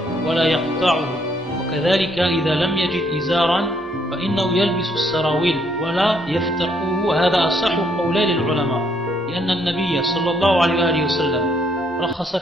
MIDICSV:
0, 0, Header, 1, 8, 480
1, 0, Start_track
1, 0, Key_signature, -1, "major"
1, 0, Tempo, 700117
1, 51, Time_signature, 3, 2, 24, 8
1, 2451, Tempo, 688863
1, 4371, Tempo, 678733
1, 8470, End_track
2, 0, Start_track
2, 0, Title_t, "Flute"
2, 0, Program_c, 0, 73
2, 1494, Note_on_c, 0, 81, 41
2, 1975, Note_on_c, 0, 84, 50
2, 1985, Note_off_c, 0, 81, 0
2, 2937, Note_on_c, 0, 82, 44
2, 2947, Note_off_c, 0, 84, 0
2, 4361, Note_off_c, 0, 82, 0
2, 4365, Note_on_c, 0, 81, 55
2, 5310, Note_off_c, 0, 81, 0
2, 5334, Note_on_c, 0, 81, 55
2, 5810, Note_on_c, 0, 82, 50
2, 5821, Note_off_c, 0, 81, 0
2, 6582, Note_off_c, 0, 82, 0
2, 6781, Note_on_c, 0, 82, 60
2, 7229, Note_off_c, 0, 82, 0
2, 7259, Note_on_c, 0, 81, 58
2, 8470, Note_off_c, 0, 81, 0
2, 8470, End_track
3, 0, Start_track
3, 0, Title_t, "Oboe"
3, 0, Program_c, 1, 68
3, 1501, Note_on_c, 1, 74, 38
3, 1979, Note_on_c, 1, 72, 44
3, 1989, Note_off_c, 1, 74, 0
3, 2215, Note_off_c, 1, 72, 0
3, 2223, Note_on_c, 1, 72, 42
3, 2456, Note_on_c, 1, 74, 41
3, 2466, Note_off_c, 1, 72, 0
3, 2926, Note_off_c, 1, 74, 0
3, 2930, Note_on_c, 1, 73, 39
3, 3405, Note_on_c, 1, 72, 48
3, 3415, Note_off_c, 1, 73, 0
3, 3644, Note_off_c, 1, 72, 0
3, 3648, Note_on_c, 1, 70, 47
3, 4356, Note_off_c, 1, 70, 0
3, 4368, Note_on_c, 1, 72, 51
3, 4611, Note_on_c, 1, 74, 53
3, 4621, Note_off_c, 1, 72, 0
3, 5814, Note_on_c, 1, 73, 57
3, 5824, Note_off_c, 1, 74, 0
3, 6584, Note_off_c, 1, 73, 0
3, 6779, Note_on_c, 1, 73, 57
3, 7228, Note_off_c, 1, 73, 0
3, 7258, Note_on_c, 1, 72, 57
3, 8470, Note_off_c, 1, 72, 0
3, 8470, End_track
4, 0, Start_track
4, 0, Title_t, "Violin section"
4, 0, Program_c, 2, 48
4, 34, Note_on_c, 2, 71, 52
4, 36, Note_on_c, 2, 74, 54
4, 982, Note_off_c, 2, 71, 0
4, 983, Note_off_c, 2, 74, 0
4, 1010, Note_on_c, 2, 70, 41
4, 1012, Note_on_c, 2, 79, 43
4, 1357, Note_off_c, 2, 70, 0
4, 1358, Note_off_c, 2, 79, 0
4, 8470, End_track
5, 0, Start_track
5, 0, Title_t, "Clarinet"
5, 0, Program_c, 3, 71
5, 1497, Note_on_c, 3, 65, 40
5, 1980, Note_on_c, 3, 67, 44
5, 1990, Note_off_c, 3, 65, 0
5, 2447, Note_on_c, 3, 65, 43
5, 2458, Note_off_c, 3, 67, 0
5, 2692, Note_on_c, 3, 64, 48
5, 2702, Note_off_c, 3, 65, 0
5, 2927, Note_on_c, 3, 65, 46
5, 2938, Note_off_c, 3, 64, 0
5, 3168, Note_off_c, 3, 65, 0
5, 3175, Note_on_c, 3, 65, 49
5, 3404, Note_on_c, 3, 67, 45
5, 3414, Note_off_c, 3, 65, 0
5, 3884, Note_on_c, 3, 65, 46
5, 3895, Note_off_c, 3, 67, 0
5, 4114, Note_on_c, 3, 64, 46
5, 4125, Note_off_c, 3, 65, 0
5, 4354, Note_off_c, 3, 64, 0
5, 4359, Note_on_c, 3, 65, 44
5, 4849, Note_on_c, 3, 67, 51
5, 4859, Note_off_c, 3, 65, 0
5, 5081, Note_off_c, 3, 67, 0
5, 5085, Note_on_c, 3, 65, 56
5, 5310, Note_off_c, 3, 65, 0
5, 5314, Note_on_c, 3, 64, 47
5, 5549, Note_off_c, 3, 64, 0
5, 5553, Note_on_c, 3, 65, 61
5, 5800, Note_on_c, 3, 67, 55
5, 5811, Note_off_c, 3, 65, 0
5, 6577, Note_off_c, 3, 67, 0
5, 6766, Note_on_c, 3, 65, 50
5, 7221, Note_off_c, 3, 65, 0
5, 7246, Note_on_c, 3, 65, 60
5, 8470, Note_off_c, 3, 65, 0
5, 8470, End_track
6, 0, Start_track
6, 0, Title_t, "Grand piano"
6, 0, Program_c, 4, 0
6, 0, Control_c, 4, 64, 127
6, 0, Note_on_c, 4, 73, 44
6, 43, Note_on_c, 4, 35, 50
6, 63, Control_c, 4, 64, 0
6, 70, Note_off_c, 4, 73, 0
6, 163, Control_c, 4, 64, 127
6, 283, Note_on_c, 4, 62, 35
6, 524, Note_on_c, 4, 71, 41
6, 667, Note_off_c, 4, 62, 0
6, 766, Note_on_c, 4, 74, 36
6, 911, Note_off_c, 4, 71, 0
6, 978, Note_off_c, 4, 35, 0
6, 1009, Note_off_c, 4, 74, 0
6, 1021, Note_on_c, 4, 36, 38
6, 1023, Control_c, 4, 64, 0
6, 1126, Control_c, 4, 64, 127
6, 1265, Note_on_c, 4, 64, 33
6, 1269, Note_on_c, 4, 70, 35
6, 1478, Note_off_c, 4, 64, 0
6, 1480, Note_off_c, 4, 70, 0
6, 1487, Note_off_c, 4, 36, 0
6, 1504, Note_on_c, 4, 41, 42
6, 1509, Control_c, 4, 64, 0
6, 1621, Control_c, 4, 64, 127
6, 1734, Note_on_c, 4, 65, 36
6, 1976, Note_on_c, 4, 69, 40
6, 2117, Note_off_c, 4, 65, 0
6, 2218, Note_on_c, 4, 60, 30
6, 2357, Note_off_c, 4, 69, 0
6, 2454, Note_on_c, 4, 65, 37
6, 2598, Note_off_c, 4, 60, 0
6, 2696, Note_on_c, 4, 48, 38
6, 2838, Note_off_c, 4, 65, 0
6, 2908, Note_off_c, 4, 41, 0
6, 2934, Note_off_c, 4, 48, 0
6, 2940, Note_on_c, 4, 46, 44
6, 2944, Control_c, 4, 64, 0
6, 3056, Control_c, 4, 64, 127
6, 3174, Note_on_c, 4, 65, 36
6, 3411, Note_on_c, 4, 70, 42
6, 3555, Note_off_c, 4, 65, 0
6, 3646, Note_on_c, 4, 61, 38
6, 3794, Note_off_c, 4, 70, 0
6, 3886, Note_on_c, 4, 65, 37
6, 4033, Note_off_c, 4, 61, 0
6, 4131, Note_on_c, 4, 53, 36
6, 4273, Note_off_c, 4, 65, 0
6, 4346, Note_off_c, 4, 46, 0
6, 4371, Note_off_c, 4, 53, 0
6, 4372, Note_on_c, 4, 41, 48
6, 4383, Control_c, 4, 64, 0
6, 4490, Control_c, 4, 64, 127
6, 4619, Note_on_c, 4, 65, 39
6, 4857, Note_on_c, 4, 69, 40
6, 5000, Note_off_c, 4, 65, 0
6, 5103, Note_on_c, 4, 60, 41
6, 5238, Note_off_c, 4, 69, 0
6, 5335, Note_on_c, 4, 53, 44
6, 5481, Note_off_c, 4, 60, 0
6, 5578, Note_on_c, 4, 48, 40
6, 5717, Note_off_c, 4, 53, 0
6, 5785, Note_off_c, 4, 41, 0
6, 5816, Note_off_c, 4, 48, 0
6, 5819, Note_on_c, 4, 46, 62
6, 5825, Control_c, 4, 64, 0
6, 5922, Control_c, 4, 64, 127
6, 6067, Note_on_c, 4, 65, 47
6, 6307, Note_on_c, 4, 70, 51
6, 6448, Note_off_c, 4, 65, 0
6, 6543, Note_on_c, 4, 61, 42
6, 6687, Note_off_c, 4, 70, 0
6, 6776, Note_on_c, 4, 65, 47
6, 6923, Note_off_c, 4, 61, 0
6, 7017, Note_on_c, 4, 53, 42
6, 7159, Note_off_c, 4, 65, 0
6, 7230, Note_off_c, 4, 46, 0
6, 7252, Note_on_c, 4, 41, 64
6, 7256, Note_off_c, 4, 53, 0
6, 7268, Control_c, 4, 64, 0
6, 7393, Control_c, 4, 64, 127
6, 7494, Note_on_c, 4, 65, 44
6, 7738, Note_on_c, 4, 69, 54
6, 7878, Note_off_c, 4, 65, 0
6, 7975, Note_on_c, 4, 60, 39
6, 8119, Note_off_c, 4, 69, 0
6, 8215, Note_on_c, 4, 65, 48
6, 8356, Note_off_c, 4, 60, 0
6, 8470, Note_off_c, 4, 41, 0
6, 8470, Note_off_c, 4, 65, 0
6, 8470, End_track
7, 0, Start_track
7, 0, Title_t, "Viola section"
7, 0, Program_c, 5, 48
7, 53, Note_on_c, 5, 62, 51
7, 53, Note_on_c, 5, 66, 49
7, 992, Note_off_c, 5, 62, 0
7, 1011, Note_off_c, 5, 66, 0
7, 1013, Note_on_c, 5, 64, 40
7, 1015, Note_on_c, 5, 60, 40
7, 1359, Note_off_c, 5, 64, 0
7, 1360, Note_off_c, 5, 60, 0
7, 8470, End_track
8, 0, Start_track
8, 0, Title_t, "Cello section"
8, 0, Program_c, 6, 48
8, 54, Note_on_c, 6, 47, 55
8, 992, Note_off_c, 6, 47, 0
8, 1006, Note_on_c, 6, 48, 46
8, 1355, Note_off_c, 6, 48, 0
8, 8470, End_track
0, 0, End_of_file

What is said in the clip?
ولا يقطعه. وكذلك إذا لم يجد إزارا فإنه يلبس السراويل ولا يفتقوه. هذا أصح قولي للعلماء لأن النبي صلى الله عليه وآله وسلم رخص